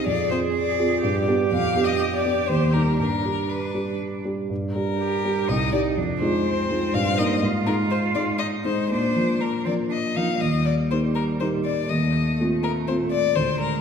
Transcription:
0.06 F2 G#4 D5
0.31 C4 F4 G#4 C5
0.55 D5
0.79 C4 F4 G#4
1.03 G2 G4
1.28 B3 D4 G4
1.52 F2 F5
1.76 B3 D4 G4
1.84 D#5
2.16 D5
2.25 B3 D4 G4
2.49 D#2 C5
2.73 G3 D#4 G4 A#4
2.99 G2 D4 A#4
3.24 G3 D4 G4
3.49 B4
3.74 G3 D4 G4
4.25 G3 D4 G4
4.50 G2
4.75 G3 D4 G4 A#4
4.99 G4
5.25 G3 D4 G4
5.49 C2 D#4 D#5
5.72 G3 D#4 G4 D5
5.97 F2 D4
6.21 G#3 D#4 F4 C5
6.46 C4
6.70 G#3 D#4 F4
6.94 G2 F5
7.18 A#3 D#4 D#5
7.42 G#2 F4
7.67 G#3 D#4 A#4
7.91 C5
8.15 G#3 D#4 D5
8.38 D#4 D#5
8.64 G#3 D#4 C5
8.89 A#2 D4 C5
9.16 F3 A#3 D4
9.40 D4 A#4
9.64 F3 A#3 C4 D4 D5
9.89 D4 D#5
10.15 F3 A#3 D4 D#4 F5
10.41 D#2 G3 D#5
10.66 D5
10.91 G3 A#3 D#4 C5
11.15 A#4
11.40 G3 A#3 D#4 C5
11.65 D5
11.89 D#2 A3 D#5
12.40 A3 C4 F4
12.63 A#4
12.88 A3 C4 F4 C5
13.11 D5
13.35 D2 G#3 C5
13.60 A#4

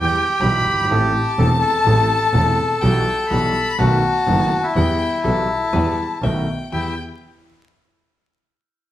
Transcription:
Already playing: E2 E3 G3 B3 G4 G5
0.41 B1 B2 E3 G3 B3 G4 B5
0.65 G1
0.73 F#1
0.79 G1
0.85 G#1
0.90 A1 A2 E3 A3 C4 A4 A5
1.38 E1 E2 E3 A3 C4 A4
1.61 A4
1.86 A1 A2 E3 A3 C4 A4
2.34 E1 E2 E3 A3 C4 A4
2.82 B1 B2 E3 G3 B3 G4 G5
3.30 B1 B2 E3 G3 B3 G4 B5
3.78 B1 B2 D#3 A3 B3 F#4 A5
4.27 F#1 F#2 D#3 A3 B3 F#4
4.63 E4
4.76 E2 E3 G3 B3 G4 G5
5.24 B1 B2 E3 G3 B3 G4 A4 A5
5.73 E2 E3 G3 B3 G4 B4
6.22 B1 B2 D#3 A3 B3 F#4 E5 G5
6.72 E2 B3 E4 G4 G5

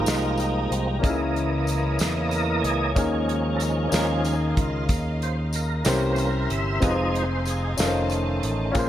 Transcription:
Already playing: G#2 F3 G#3 A#3 D#4 F4 G4 G#4 D#5 G5 A#5
0.06 C2, snare, closed hi-hat, tambourine
0.38 D#4, closed hi-hat, tambourine
0.71 C2 C4, closed hi-hat
0.87 A#3
0.99 C#3 E3 A#3 C#4 D#4
1.03 C#2 E4 G#4 A#4 C#5 D#5, kick, closed hi-hat, tambourine
1.09 E4
1.36 closed hi-hat
1.67 closed hi-hat, tambourine
1.99 E2, snare, closed hi-hat, tambourine
2.29 A#4, closed hi-hat, tambourine
2.62 C#2 G#4, closed hi-hat
2.95 D#2 D#3 F3 G#3 A#3 C#4 D#4 G#4 A#4 D#5, kick, closed hi-hat, tambourine
3.25 G#4
3.29 closed hi-hat
3.53 A4 A#4
3.60 closed hi-hat, tambourine
3.89 D#2 D#3 F3 G#3 C#4 D#4 F4 G#4 F5, tambourine
3.93 C#4 G#4 A#4, snare, closed hi-hat
4.24 G#4, closed hi-hat, tambourine
4.52 G#4
4.57 C#2 F4, kick, closed hi-hat
4.89 D#2, kick, closed hi-hat, tambourine
5.22 C5, closed hi-hat
5.53 A#4, closed hi-hat, tambourine
5.85 C2 C3 E3 A#3 C#4 E4 G4 A#4 C5 E5 A#5 C6, snare, closed hi-hat, tambourine
6.12 C5, tambourine
6.18 A#4, closed hi-hat
6.50 G1 E5, closed hi-hat
6.80 F1 F3 G#3 C4 D#4 F4 G#4 B4 D#5, kick, closed hi-hat, tambourine
6.84 D#5 F5 G#5
6.91 C5
7.14 C5, closed hi-hat
7.45 G#4, closed hi-hat, tambourine
7.77 F1 D#3 A3 C#4 D#4 F4 A4 A5, snare, closed hi-hat, tambourine
7.81 A#4
7.87 C5
8.10 closed hi-hat, tambourine
8.43 A1, closed hi-hat
8.72 A#1 A#2 C#3 G#3 C#4 F4 G#4, kick, closed hi-hat, tambourine
8.76 A#4 C5 G#5 A#5 C6

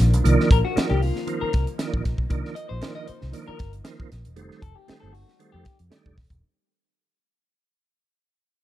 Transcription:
Already playing: D#3 F3 A#3 D4
0.00 A#1, closed hi-hat
0.14 B1, closed hi-hat
0.24 C2 D#3 F3 A#3 D4, closed hi-hat
0.40 snare
0.51 A#1 A#4, kick, closed hi-hat
0.65 F#4
0.75 D#3 F3 A#3 D4, muted fingered electric bass stroke, snare, closed hi-hat
0.90 C2 G4
1.02 F4, open hi-hat
1.16 snare
1.27 D#3 F3 A#3 C4 D#4, closed hi-hat
1.41 A#4, muted fingered electric bass stroke
1.53 C2, kick, snare, closed hi-hat
1.67 closed hi-hat
1.78 D#3 F3 A#3 D4, snare, closed hi-hat
1.94 A#1, kick
2.05 A#1, kick, snare, closed hi-hat
2.18 B1, kick
2.30 C2 D#3 F3 A#3 D4, kick, closed hi-hat
2.45 snare
2.55 D#5, closed hi-hat
2.69 A#1 C5
2.81 D#3 F3 A#3 D4, snare, closed hi-hat
2.95 D#5
3.07 C5, muted fingered electric bass stroke, closed hi-hat
3.21 C2, snare
3.32 D#3 F3 A#3 D4, closed hi-hat
3.47 A#4, muted fingered electric bass stroke
3.59 G1, kick, snare, closed hi-hat
3.73 closed hi-hat
3.84 D#3 F3 A#3 C4, snare, closed hi-hat
4.00 kick
4.11 A#1, snare, closed hi-hat
4.25 E1, closed hi-hat
4.36 F1 D#3 G3 A3 C4, closed hi-hat
4.51 snare
4.62 F1 A4, kick, closed hi-hat
4.75 G4
4.88 D#3 G3 A3 C4, muted fingered electric bass stroke, snare, closed hi-hat
5.00 G1 A4
5.12 F#4, open hi-hat
5.28 snare
5.39 D#3 G3 A3 C4, closed hi-hat
5.52 F2 G4
5.65 kick, snare, closed hi-hat
5.79 F2, closed hi-hat
5.90 D#3 G3 A3 D4, snare, closed hi-hat
6.06 F1, kick
6.17 D#1, kick, snare, open hi-hat
6.30 E1, kick, closed hi-hat

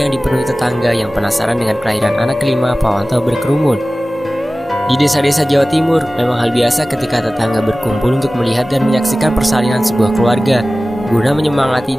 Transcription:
Already playing: E2 C3 A4 C5
0.26 G3 A4
0.70 C3 G4
1.14 E3
1.58 C3
2.02 A2 D5
2.46 E3
2.91 E4
3.35 E3 C5
3.80 C4
4.25 E3
4.69 G2 B4
5.15 D3
5.60 D4
6.06 D3
6.52 B3
6.97 D3
7.43 C3 D4
7.89 G3 C4
8.34 C3
8.80 G3 A3
9.25 C3
9.64 B3
9.71 G3 A3
10.16 G2 G3
10.61 D3
11.07 G2
11.53 D3

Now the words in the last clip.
yang dipenuhi tetangga yang penasaran dengan kelahiran anak kelima Pawanto berkerumun. Di desa-desa Jawa Timur, memang hal biasa ketika tetangga berkumpul untuk melihat dan menyaksikan persalinan sebuah keluarga, guna menyemangati